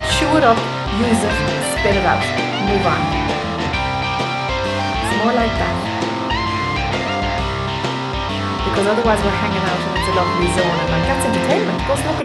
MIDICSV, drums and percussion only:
0, 0, Header, 1, 2, 480
1, 0, Start_track
1, 0, Key_signature, 0, "major"
1, 0, Tempo, 454890
1, 120, Time_signature, 4, 2, 24, 8
1, 12891, End_track
2, 0, Start_track
2, 0, Title_t, "Drums"
2, 117, Note_on_c, 9, 46, 55
2, 119, Note_on_c, 9, 36, 109
2, 223, Note_off_c, 9, 46, 0
2, 225, Note_off_c, 9, 36, 0
2, 591, Note_on_c, 9, 46, 52
2, 605, Note_on_c, 9, 38, 111
2, 697, Note_off_c, 9, 46, 0
2, 711, Note_off_c, 9, 38, 0
2, 908, Note_on_c, 9, 36, 87
2, 1014, Note_off_c, 9, 36, 0
2, 1077, Note_on_c, 9, 46, 56
2, 1182, Note_off_c, 9, 46, 0
2, 1386, Note_on_c, 9, 36, 86
2, 1491, Note_off_c, 9, 36, 0
2, 1546, Note_on_c, 9, 46, 54
2, 1560, Note_on_c, 9, 38, 96
2, 1651, Note_off_c, 9, 46, 0
2, 1665, Note_off_c, 9, 38, 0
2, 1861, Note_on_c, 9, 36, 86
2, 1967, Note_off_c, 9, 36, 0
2, 2019, Note_on_c, 9, 46, 58
2, 2025, Note_on_c, 9, 36, 115
2, 2124, Note_off_c, 9, 46, 0
2, 2130, Note_off_c, 9, 36, 0
2, 2502, Note_on_c, 9, 46, 53
2, 2515, Note_on_c, 9, 38, 104
2, 2607, Note_off_c, 9, 46, 0
2, 2621, Note_off_c, 9, 38, 0
2, 2819, Note_on_c, 9, 36, 86
2, 2924, Note_off_c, 9, 36, 0
2, 2982, Note_on_c, 9, 46, 52
2, 3087, Note_off_c, 9, 46, 0
2, 3295, Note_on_c, 9, 36, 90
2, 3401, Note_off_c, 9, 36, 0
2, 3461, Note_on_c, 9, 46, 50
2, 3475, Note_on_c, 9, 38, 96
2, 3567, Note_off_c, 9, 46, 0
2, 3581, Note_off_c, 9, 38, 0
2, 3793, Note_on_c, 9, 38, 62
2, 3854, Note_on_c, 9, 43, 86
2, 3899, Note_off_c, 9, 38, 0
2, 3939, Note_on_c, 9, 46, 58
2, 3942, Note_on_c, 9, 36, 102
2, 3960, Note_off_c, 9, 43, 0
2, 4045, Note_off_c, 9, 46, 0
2, 4048, Note_off_c, 9, 36, 0
2, 4418, Note_on_c, 9, 46, 55
2, 4432, Note_on_c, 9, 38, 97
2, 4524, Note_off_c, 9, 46, 0
2, 4537, Note_off_c, 9, 38, 0
2, 4736, Note_on_c, 9, 36, 80
2, 4841, Note_off_c, 9, 36, 0
2, 4895, Note_on_c, 9, 46, 58
2, 5000, Note_off_c, 9, 46, 0
2, 5216, Note_on_c, 9, 36, 81
2, 5322, Note_off_c, 9, 36, 0
2, 5384, Note_on_c, 9, 46, 55
2, 5398, Note_on_c, 9, 38, 94
2, 5489, Note_off_c, 9, 46, 0
2, 5503, Note_off_c, 9, 38, 0
2, 5697, Note_on_c, 9, 36, 80
2, 5802, Note_off_c, 9, 36, 0
2, 5861, Note_on_c, 9, 46, 57
2, 5863, Note_on_c, 9, 36, 105
2, 5967, Note_off_c, 9, 46, 0
2, 5969, Note_off_c, 9, 36, 0
2, 6339, Note_on_c, 9, 46, 54
2, 6353, Note_on_c, 9, 38, 101
2, 6445, Note_off_c, 9, 46, 0
2, 6459, Note_off_c, 9, 38, 0
2, 6655, Note_on_c, 9, 36, 81
2, 6761, Note_off_c, 9, 36, 0
2, 6826, Note_on_c, 9, 46, 52
2, 6931, Note_off_c, 9, 46, 0
2, 7137, Note_on_c, 9, 36, 80
2, 7243, Note_off_c, 9, 36, 0
2, 7302, Note_on_c, 9, 46, 50
2, 7316, Note_on_c, 9, 38, 95
2, 7408, Note_off_c, 9, 46, 0
2, 7421, Note_off_c, 9, 38, 0
2, 7618, Note_on_c, 9, 36, 82
2, 7724, Note_off_c, 9, 36, 0
2, 7786, Note_on_c, 9, 36, 113
2, 7786, Note_on_c, 9, 46, 54
2, 7891, Note_off_c, 9, 46, 0
2, 7892, Note_off_c, 9, 36, 0
2, 8265, Note_on_c, 9, 46, 58
2, 8278, Note_on_c, 9, 38, 106
2, 8370, Note_off_c, 9, 46, 0
2, 8384, Note_off_c, 9, 38, 0
2, 8582, Note_on_c, 9, 36, 83
2, 8688, Note_off_c, 9, 36, 0
2, 8747, Note_on_c, 9, 46, 52
2, 8853, Note_off_c, 9, 46, 0
2, 9063, Note_on_c, 9, 36, 87
2, 9169, Note_off_c, 9, 36, 0
2, 9231, Note_on_c, 9, 46, 59
2, 9245, Note_on_c, 9, 38, 95
2, 9337, Note_off_c, 9, 46, 0
2, 9351, Note_off_c, 9, 38, 0
2, 9546, Note_on_c, 9, 36, 84
2, 9652, Note_off_c, 9, 36, 0
2, 9710, Note_on_c, 9, 46, 56
2, 9714, Note_on_c, 9, 36, 103
2, 9816, Note_off_c, 9, 46, 0
2, 9820, Note_off_c, 9, 36, 0
2, 10193, Note_on_c, 9, 46, 54
2, 10207, Note_on_c, 9, 38, 98
2, 10299, Note_off_c, 9, 46, 0
2, 10313, Note_off_c, 9, 38, 0
2, 10511, Note_on_c, 9, 36, 82
2, 10616, Note_off_c, 9, 36, 0
2, 10672, Note_on_c, 9, 46, 50
2, 10777, Note_off_c, 9, 46, 0
2, 10990, Note_on_c, 9, 36, 91
2, 11096, Note_off_c, 9, 36, 0
2, 11152, Note_on_c, 9, 46, 52
2, 11165, Note_on_c, 9, 38, 99
2, 11257, Note_off_c, 9, 46, 0
2, 11271, Note_off_c, 9, 38, 0
2, 11475, Note_on_c, 9, 36, 84
2, 11580, Note_off_c, 9, 36, 0
2, 11644, Note_on_c, 9, 36, 113
2, 11647, Note_on_c, 9, 46, 55
2, 11749, Note_off_c, 9, 36, 0
2, 11752, Note_off_c, 9, 46, 0
2, 12129, Note_on_c, 9, 46, 50
2, 12143, Note_on_c, 9, 38, 106
2, 12235, Note_off_c, 9, 46, 0
2, 12248, Note_off_c, 9, 38, 0
2, 12440, Note_on_c, 9, 36, 88
2, 12546, Note_off_c, 9, 36, 0
2, 12608, Note_on_c, 9, 46, 56
2, 12713, Note_off_c, 9, 46, 0
2, 12891, End_track
0, 0, End_of_file